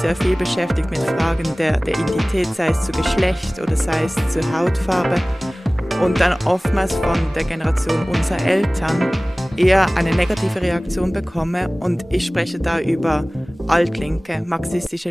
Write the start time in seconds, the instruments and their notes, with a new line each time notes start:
0.09 analog synth bass A#1, tambourine, high conga
0.20 analog synth bass A#1, grand piano C4 D4 F4 A5, clean electric guitar A4 A#4 D5, kick, snare, tambourine
0.33 tambourine
0.45 analog synth bass A#2, muted clean electric guitar stroke, open hi-hat, tambourine
0.58 tambourine
0.70 analog synth bass C2, grand piano A#3 E4 G4, clean electric guitar E4 A#4 C5, kick, tambourine
0.84 tambourine, high conga
0.94 analog synth bass C3, grand piano A#3 D4 E4 G4, muted clean electric guitar stroke, open hi-hat, tambourine
1.08 analog synth bass C3, grand piano A#3 D4 E4 G4, clean electric guitar E4 A#4 C5, tambourine
1.20 analog synth bass C2, kick, snare
1.33 tambourine
1.44 analog synth bass C3, open hi-hat, tambourine, high conga
1.58 tambourine
1.69 analog synth bass A1, muted clean electric guitar stroke, kick
1.82 grand piano A3 C4 E4 G4, muted clean electric guitar stroke
1.93 analog synth bass A2, clean electric guitar G4 A4 C5, open hi-hat, tambourine
2.07 analog synth bass A1, grand piano A3 C4 E4 A4, open hi-hat, tambourine, high conga
2.18 analog synth bass A1, clean electric guitar G4 A4 C5, kick, snare
2.34 tambourine
2.43 analog synth bass A2, muted clean electric guitar stroke, open hi-hat, tambourine
2.58 tambourine
2.68 analog synth bass D2, grand piano C4 E4 F4 A4, clean electric guitar F4 C5 D5, kick, tambourine
2.82 tambourine, high conga
2.93 analog synth bass D1, grand piano C4 E4 F4 A4, muted clean electric guitar stroke, open hi-hat, tambourine
3.06 analog synth bass D1, grand piano C4 E4 F4 A4, clean electric guitar F4 C5 F5, tambourine
3.18 analog synth bass D2, kick, snare
3.31 tambourine
3.43 analog synth bass D1, open hi-hat, tambourine, high conga
3.57 tambourine
3.67 analog synth bass A#1, grand piano C4 D4 F4 A4, muted clean electric guitar stroke, kick, tambourine
3.80 muted clean electric guitar stroke
3.92 analog synth bass A#2, clean electric guitar A4 A#4 D5, open hi-hat, tambourine
4.05 analog synth bass A#1, tambourine, high conga
4.17 analog synth bass A#1, grand piano C4 D4 F4 A5, clean electric guitar A4 A#4 D5, kick, snare, tambourine
4.31 tambourine
4.42 analog synth bass A#2, muted clean electric guitar stroke, open hi-hat, tambourine
4.55 tambourine
4.67 analog synth bass C2, grand piano A#3 D4 G4, clean electric guitar E4 A#4 C5, kick, tambourine
4.80 tambourine, high conga
4.91 analog synth bass C3, grand piano A#3 D4 E4 G4, muted clean electric guitar stroke, open hi-hat, tambourine
5.04 analog synth bass C3, grand piano A#3 D4 E4 G4, clean electric guitar E4 A#4 C5, tambourine
5.16 analog synth bass C2, kick, snare
5.29 tambourine
5.41 analog synth bass C3, open hi-hat, tambourine, high conga
5.55 tambourine
5.66 analog synth bass A1, muted clean electric guitar stroke, kick, tambourine
5.78 grand piano A3 C4 E4 G4, muted clean electric guitar stroke
5.91 analog synth bass A2, clean electric guitar G4 A4 D5, open hi-hat, tambourine
6.03 analog synth bass A1, grand piano A3 C4 E4 A4, tambourine, high conga
6.15 analog synth bass A1, clean electric guitar G4 A4 C5, kick, snare, tambourine
6.29 tambourine
6.40 analog synth bass A2, muted clean electric guitar stroke, open hi-hat, tambourine
6.54 tambourine
6.65 analog synth bass D2, grand piano C4 E4 F4 A4, clean electric guitar F4 C5 D5, kick
6.78 tambourine, high conga
6.89 analog synth bass D1, grand piano C4 E4 F4 A4, muted clean electric guitar stroke, open hi-hat, tambourine
7.03 analog synth bass D1, grand piano C4 E4 F4 A4, clean electric guitar F4 C5 D5, tambourine
7.15 analog synth bass D2, kick, snare, tambourine
7.28 tambourine
7.39 analog synth bass D1, open hi-hat, tambourine, high conga
7.52 tambourine
7.64 analog synth bass A#1, grand piano C4 D4 F4 A4, muted clean electric guitar stroke, kick, tambourine
7.77 muted clean electric guitar stroke
7.89 analog synth bass A#2, clean electric guitar A4 A#4 D5, open hi-hat, tambourine
8.02 analog synth bass A#1, tambourine, high conga
8.14 analog synth bass A#1, grand piano C4 D4 F4 A5, clean electric guitar A4 A#4 E5, kick, snare
8.27 tambourine
8.38 analog synth bass A#2, muted clean electric guitar stroke, open hi-hat, tambourine
8.51 tambourine
8.63 analog synth bass C2, grand piano A#3 D4 E4 G4, clean electric guitar E4 A#4 C5, kick, tambourine
8.77 tambourine, high conga
8.87 analog synth bass C3, grand piano A#3 D4 E4 G4, muted clean electric guitar stroke, open hi-hat, tambourine
9.01 analog synth bass C3, grand piano A#3 D4 E4 G4, clean electric guitar E4 A#4 C5, tambourine
9.13 analog synth bass C2, kick, snare, tambourine
9.26 tambourine
9.38 analog synth bass C3, open hi-hat, tambourine, high conga
9.51 tambourine, low conga
9.62 analog synth bass A1, muted clean electric guitar stroke, kick, tambourine
9.75 grand piano A3 C4 E4 G4, muted clean electric guitar stroke, tambourine
9.87 analog synth bass A2, clean electric guitar G4 A4 C5, kick, open hi-hat, tambourine
10.00 analog synth bass A1, grand piano A3 C4 E4 A4, snare, open hi-hat, tambourine, high conga
10.12 analog synth bass A1, clean electric guitar G4 A4 C5, kick, snare, tambourine
10.25 tambourine
10.37 analog synth bass A2, muted clean electric guitar stroke, open hi-hat, tambourine
10.50 tambourine
10.61 analog synth bass D2, grand piano F3 A3 C4 E4, muted clean electric guitar stroke
10.74 clean electric guitar F4 C5 D5, tambourine, high conga
10.86 analog synth bass D1, grand piano F3 A3 C4 E4, tambourine
10.99 analog synth bass D1, grand piano F3 A3 C4 E4, tambourine
11.11 analog synth bass D2, tambourine
11.24 muted clean electric guitar stroke, tambourine
11.36 analog synth bass D1, tambourine, high conga
11.50 tambourine
11.61 analog synth bass A#1, grand piano F3 A3 C4 D4, clean electric guitar A4 A#4 D5, tambourine
11.86 analog synth bass A#2, muted clean electric guitar stroke, tambourine
11.99 analog synth bass A#1, clean electric guitar A4 A#4 E5, tambourine, high conga
12.10 analog synth bass A#1, grand piano F3 C4 D4, tambourine
12.35 analog synth bass A#2, muted clean electric guitar stroke, tambourine
12.60 analog synth bass C2, grand piano G3 A#3 D4 E4, muted clean electric guitar stroke
12.73 clean electric guitar E4 A#4 C5, tambourine, high conga
12.85 analog synth bass C3, grand piano G3 A#3 D4 E4, tambourine
12.97 analog synth bass C3, grand piano G3 A#3 D4 E4, tambourine
13.10 analog synth bass C2
13.23 muted clean electric guitar stroke
13.35 analog synth bass C3, tambourine, high conga
13.48 tambourine, low conga
13.60 analog synth bass A1, clean electric guitar G4 A4 C5
13.72 grand piano G3 A3 C4 E4
13.84 analog synth bass A2, muted clean electric guitar stroke, tambourine
13.97 analog synth bass A1, grand piano G3 A3 C4 G4, clean electric guitar G4 A4 C5, tambourine, high conga
14.10 analog synth bass A1, tambourine
14.23 tambourine
14.34 analog synth bass A2, muted clean electric guitar stroke, tambourine
14.47 tambourine
14.58 analog synth bass D2, grand piano F3 A3 C4 E4, muted clean electric guitar stroke, tambourine
14.71 clean electric guitar F4 C5 D5, tambourine, high conga
14.82 grand piano F3 A3 C4 E4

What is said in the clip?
sehr viel beschäftigt mit Fragen der, der Identität, sei es zu Geschlecht oder sei es zu Hautfarbe. Und dann oftmals von der Generation unserer Eltern eher eine negative Reaktion bekomme. Und ich spreche da über altlinke, marxistische